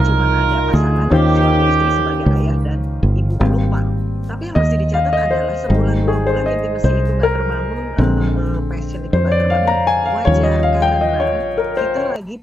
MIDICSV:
0, 0, Header, 1, 4, 480
1, 0, Start_track
1, 0, Key_signature, -4, "major"
1, 0, Tempo, 763359
1, 699, Time_signature, 6, 3, 24, 8
1, 7647, End_track
2, 0, Start_track
2, 0, Title_t, "Upright piano"
2, 0, Program_c, 0, 0
2, 0, Control_c, 0, 64, 127
2, 0, Note_on_c, 0, 49, 60
2, 0, Note_on_c, 0, 61, 57
2, 0, Note_on_c, 0, 63, 55
2, 0, Note_on_c, 0, 65, 55
2, 0, Note_on_c, 0, 68, 54
2, 0, Note_on_c, 0, 70, 65
2, 667, Note_off_c, 0, 61, 0
2, 668, Note_off_c, 0, 63, 0
2, 670, Note_off_c, 0, 65, 0
2, 671, Note_off_c, 0, 68, 0
2, 693, Note_on_c, 0, 61, 57
2, 695, Note_off_c, 0, 70, 0
2, 695, Note_on_c, 0, 63, 55
2, 700, Note_on_c, 0, 65, 54
2, 701, Note_on_c, 0, 51, 60
2, 704, Note_on_c, 0, 67, 49
2, 706, Control_c, 0, 64, 0
2, 706, Note_on_c, 0, 72, 63
2, 710, Note_off_c, 0, 49, 0
2, 827, Control_c, 0, 64, 127
2, 1395, Note_off_c, 0, 51, 0
2, 2112, Note_off_c, 0, 61, 0
2, 2113, Note_off_c, 0, 63, 0
2, 2116, Note_off_c, 0, 65, 0
2, 2118, Note_off_c, 0, 67, 0
2, 2119, Note_off_c, 0, 72, 0
2, 2135, Note_on_c, 0, 55, 43
2, 2139, Note_on_c, 0, 58, 43
2, 2144, Note_on_c, 0, 60, 50
2, 2149, Control_c, 0, 64, 0
2, 2240, Control_c, 0, 64, 127
2, 2833, Note_off_c, 0, 55, 0
2, 2835, Note_off_c, 0, 58, 0
2, 2837, Note_off_c, 0, 60, 0
2, 2862, Note_on_c, 0, 75, 79
2, 3104, Note_on_c, 0, 77, 81
2, 3108, Note_off_c, 0, 75, 0
2, 3224, Note_on_c, 0, 75, 84
2, 3226, Note_off_c, 0, 77, 0
2, 3336, Note_on_c, 0, 72, 73
2, 3346, Note_off_c, 0, 75, 0
2, 3576, Note_on_c, 0, 55, 49
2, 3578, Note_on_c, 0, 56, 44
2, 3582, Note_on_c, 0, 63, 51
2, 3589, Control_c, 0, 64, 0
2, 3716, Control_c, 0, 64, 127
2, 3821, Note_on_c, 0, 68, 68
2, 3833, Note_off_c, 0, 72, 0
2, 3933, Note_off_c, 0, 68, 0
2, 3940, Note_on_c, 0, 72, 74
2, 4052, Note_off_c, 0, 72, 0
2, 4061, Note_on_c, 0, 75, 69
2, 4273, Note_off_c, 0, 55, 0
2, 4274, Note_off_c, 0, 56, 0
2, 4276, Note_off_c, 0, 63, 0
2, 4303, Note_on_c, 0, 72, 74
2, 4308, Note_off_c, 0, 75, 0
2, 4548, Note_on_c, 0, 70, 86
2, 4549, Note_off_c, 0, 72, 0
2, 4999, Note_off_c, 0, 70, 0
2, 5019, Note_on_c, 0, 50, 52
2, 5021, Note_on_c, 0, 56, 43
2, 5025, Note_on_c, 0, 60, 54
2, 5029, Control_c, 0, 64, 0
2, 5146, Control_c, 0, 64, 127
2, 5338, Note_off_c, 0, 50, 0
2, 5339, Note_off_c, 0, 56, 0
2, 5342, Note_off_c, 0, 60, 0
2, 5742, Note_on_c, 0, 72, 77
2, 5832, Note_on_c, 0, 73, 59
2, 5833, Note_off_c, 0, 72, 0
2, 5858, Note_on_c, 0, 74, 81
2, 5860, Note_off_c, 0, 73, 0
2, 5974, Note_on_c, 0, 77, 82
2, 5982, Note_off_c, 0, 74, 0
2, 6083, Note_on_c, 0, 82, 84
2, 6100, Note_off_c, 0, 77, 0
2, 6207, Note_on_c, 0, 80, 88
2, 6215, Note_off_c, 0, 82, 0
2, 6323, Note_on_c, 0, 77, 75
2, 6336, Note_off_c, 0, 80, 0
2, 6445, Note_on_c, 0, 73, 86
2, 6449, Note_on_c, 0, 53, 54
2, 6453, Note_on_c, 0, 55, 43
2, 6455, Note_off_c, 0, 77, 0
2, 6459, Note_on_c, 0, 61, 58
2, 6467, Control_c, 0, 64, 0
2, 6561, Note_on_c, 0, 75, 77
2, 6575, Note_off_c, 0, 73, 0
2, 6592, Control_c, 0, 64, 127
2, 6684, Note_on_c, 0, 77, 86
2, 6693, Note_off_c, 0, 75, 0
2, 6804, Note_on_c, 0, 79, 85
2, 6814, Note_off_c, 0, 77, 0
2, 6924, Note_on_c, 0, 75, 68
2, 6934, Note_off_c, 0, 79, 0
2, 7041, Note_off_c, 0, 75, 0
2, 7041, Note_on_c, 0, 73, 78
2, 7147, Note_off_c, 0, 53, 0
2, 7149, Note_off_c, 0, 55, 0
2, 7152, Note_off_c, 0, 61, 0
2, 7279, Note_on_c, 0, 70, 69
2, 7296, Note_off_c, 0, 73, 0
2, 7401, Note_on_c, 0, 72, 79
2, 7411, Note_off_c, 0, 70, 0
2, 7522, Note_on_c, 0, 73, 63
2, 7532, Note_off_c, 0, 72, 0
2, 7647, Note_off_c, 0, 73, 0
2, 7647, End_track
3, 0, Start_track
3, 0, Title_t, "Horn section"
3, 0, Program_c, 1, 61
3, 0, Note_on_c, 1, 63, 60
3, 0, Note_on_c, 1, 65, 66
3, 0, Note_on_c, 1, 70, 81
3, 461, Note_off_c, 1, 70, 0
3, 467, Note_on_c, 1, 68, 82
3, 674, Note_off_c, 1, 65, 0
3, 675, Note_off_c, 1, 63, 0
3, 703, Note_off_c, 1, 68, 0
3, 709, Note_on_c, 1, 61, 55
3, 710, Note_on_c, 1, 58, 61
3, 712, Note_on_c, 1, 67, 75
3, 1640, Note_off_c, 1, 58, 0
3, 1640, Note_off_c, 1, 61, 0
3, 1641, Note_off_c, 1, 67, 0
3, 7647, End_track
4, 0, Start_track
4, 0, Title_t, "Fingered electric bass"
4, 0, Program_c, 2, 33
4, 0, Note_on_c, 2, 36, 80
4, 436, Note_off_c, 2, 36, 0
4, 462, Note_on_c, 2, 38, 87
4, 681, Note_off_c, 2, 38, 0
4, 701, Note_on_c, 2, 39, 89
4, 1395, Note_off_c, 2, 39, 0
4, 1423, Note_on_c, 2, 37, 76
4, 1876, Note_off_c, 2, 37, 0
4, 1904, Note_on_c, 2, 31, 79
4, 2123, Note_off_c, 2, 31, 0
4, 2142, Note_on_c, 2, 32, 97
4, 2836, Note_off_c, 2, 32, 0
4, 2867, Note_on_c, 2, 39, 80
4, 3559, Note_off_c, 2, 39, 0
4, 3583, Note_on_c, 2, 32, 87
4, 4277, Note_off_c, 2, 32, 0
4, 4300, Note_on_c, 2, 36, 71
4, 4995, Note_off_c, 2, 36, 0
4, 5020, Note_on_c, 2, 34, 92
4, 5714, Note_off_c, 2, 34, 0
4, 5741, Note_on_c, 2, 41, 82
4, 6434, Note_off_c, 2, 41, 0
4, 6459, Note_on_c, 2, 39, 95
4, 7176, Note_off_c, 2, 39, 0
4, 7176, Note_on_c, 2, 34, 69
4, 7647, Note_off_c, 2, 34, 0
4, 7647, End_track
0, 0, End_of_file